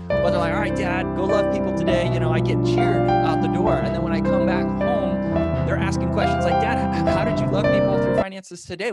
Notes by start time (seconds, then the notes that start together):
0.10 C2 D5
0.27 G2
0.42 E3
0.58 G3
0.70 C4 C5
0.87 E4
1.02 G4
1.16 E4
1.29 G4 D5
1.46 C4
1.60 G3
1.74 E3
1.88 B1 E5
2.05 B2
2.19 F3
2.34 G3
2.49 D4
2.64 F4
2.78 G4 F5
2.94 D5
3.08 G4 G5
3.25 D4
3.40 G3
3.54 F3
3.65 C2 E5
3.82 G2
3.97 E3
4.11 G3
4.25 C4 C5
4.39 E4
4.54 G4
4.68 E4
4.81 G4 D5
4.97 C4
5.11 G3
5.24 E3
5.32 E2 E5
5.53 C3
5.66 E3
5.80 G3
5.95 C4
6.09 E4
6.22 G4 F5
6.38 C5
6.51 G4 G5
6.68 C4
6.82 G3
6.95 E3
7.07 G1 E5
7.22 G2
7.37 C3
7.51 A#3
7.64 C4 D5
7.78 A#3
7.93 A#4
8.05 C5
8.18 A#4 E5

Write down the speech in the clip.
but they're like, "All right, dad, go love people today." You know, I get cheered out the door, and then when I come back home, they're asking questions like, "Dad, how did you love people through finances today?